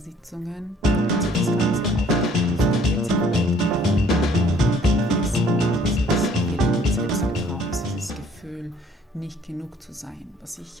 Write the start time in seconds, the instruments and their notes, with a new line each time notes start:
0.83 analog synth bass A#1, clean electric guitar F3 G#3 D4, reed electric piano G#3 C4 D4 F4, kick, closed hi-hat, claves, shekere
0.97 analog synth bass A#2, clean electric guitar G#3 D4, shekere
1.09 clean electric guitar F3 G3 G#3 D4, snare, closed hi-hat, high conga, shekere
1.22 analog synth bass G#1, snare, closed hi-hat, shekere
1.34 analog synth bass A#2, clean electric guitar F3, closed hi-hat, high conga, claves, shekere
1.47 clean electric guitar F3, reed electric piano G#3 C4 D4 F4, shekere
1.60 clean electric guitar F3 G#3 D4, closed hi-hat, low conga, claves, shekere
1.72 clean electric guitar G#3 D4, high conga, shekere
1.84 analog synth bass A#1, clean electric guitar G#3, closed hi-hat, shekere
1.97 kick, claves, shekere
2.09 analog synth bass A#1, clean electric guitar F3 G#3 D4, reed electric piano G#3 C4 D4 F4, snare, closed hi-hat, high conga, shekere
2.22 snare, shekere
2.34 analog synth bass F2, clean electric guitar F3, snare, closed hi-hat, claves, shekere
2.48 high conga, shekere
2.59 analog synth bass A#2, clean electric guitar C3 F3 G#3 D4, reed electric piano G#3 C4 D4 F4, kick, closed hi-hat, high conga, low conga, shekere
2.73 snare, closed hi-hat, shekere
2.84 analog synth bass G#1, clean electric guitar G#3, kick, closed hi-hat, claves, shekere
2.97 analog synth bass A#2, shekere
3.08 analog synth bass A#1, clean electric guitar F3 G3 G#3 D4, closed hi-hat, high conga, shekere
3.20 analog synth bass A#2, reed electric piano G#3 C4 D4 F4, shekere
3.33 analog synth bass F2, clean electric guitar F3, closed hi-hat, claves, shekere
3.47 clean electric guitar F3, shekere
3.59 clean electric guitar F3 G#3 D4, closed hi-hat, low conga, claves, shekere
3.71 reed electric piano G#3 C4 D4 F4, high conga, shekere
3.84 analog synth bass G2, clean electric guitar G#3, closed hi-hat, high conga, shekere
3.97 kick, claves, shekere
4.09 analog synth bass D2, clean electric guitar F3 G#3 D4, snare, closed hi-hat, high conga, shekere
4.22 snare, closed hi-hat, shekere
4.34 analog synth bass F2, clean electric guitar F3, reed electric piano G#3 C4 D4 F4, closed hi-hat, claves, shekere
4.48 high conga, shekere
4.59 analog synth bass A#2, clean electric guitar C3 F3 G#3 D4, kick, closed hi-hat, high conga, low conga, shekere
4.72 closed hi-hat, shekere
4.83 analog synth bass A#1, reed electric piano G#3 C4 D4 F4, clean electric guitar G#3, kick, closed hi-hat, claves, shekere
4.97 analog synth bass A#2, clean electric guitar D4, shekere
5.10 clean electric guitar F3 G3 G#3 D4, closed hi-hat, high conga, low conga, shekere
5.22 analog synth bass G#1, closed hi-hat, shekere
5.33 analog synth bass A#2, clean electric guitar F3, closed hi-hat, high conga, claves, shekere
5.46 clean electric guitar F3, reed electric piano G#3 C4 D4 F4, shekere
5.59 clean electric guitar F3 G#3 D4, closed hi-hat, low conga, claves, shekere
5.73 clean electric guitar G#3 D4, high conga, shekere
5.83 analog synth bass A#1, clean electric guitar G#3, closed hi-hat, high conga, shekere
5.97 kick, claves, shekere
6.08 analog synth bass A#1, clean electric guitar F3 G#3 D4, reed electric piano G#3 C4 D4 F4, snare, closed hi-hat, high conga, shekere
6.23 snare, shekere
6.34 analog synth bass F2, clean electric guitar F3, closed hi-hat, claves, shekere
6.48 high conga, shekere
6.59 analog synth bass A#2, clean electric guitar C3 F3 G#3 D4, reed electric piano G#3 C4 D4 G4, kick, closed hi-hat, high conga, low conga, shekere
6.73 closed hi-hat, shekere
6.84 analog synth bass G#1, clean electric guitar G#3, kick, closed hi-hat, claves, shekere
6.97 analog synth bass A#2, clean electric guitar G#3 D4, shekere
7.09 analog synth bass A#1, clean electric guitar F3 G3 G#3 D4, closed hi-hat, high conga, low conga, shekere
7.21 analog synth bass A#2, reed electric piano G#3 C4 D4 F4, kick, shekere
7.34 analog synth bass F2, clean electric guitar F3, closed hi-hat, claves, shekere
7.48 clean electric guitar F3, shekere
7.60 clean electric guitar F3 G#3 D4, closed hi-hat, low conga, claves, shekere
7.71 reed electric piano G#3 C4 D4 F4, kick, high conga, shekere
7.83 analog synth bass G2, clean electric guitar G#3, closed hi-hat, high conga, shekere
7.98 claves, shekere
8.08 analog synth bass D2, clean electric guitar F3 G#3 D4, reed electric piano G5, snare, closed hi-hat, high conga, shekere
8.20 snare, closed hi-hat, high conga, shekere
8.32 analog synth bass F2, clean electric guitar F3, reed electric piano G#3 C4 D4 F4 F5, closed hi-hat, claves, shekere
8.45 snare, low conga, shekere
8.57 analog synth bass A#2, clean electric guitar C3 F3 G#3 D4, reed electric piano D5, kick, closed hi-hat, low conga, shekere
8.70 closed hi-hat, low conga, shekere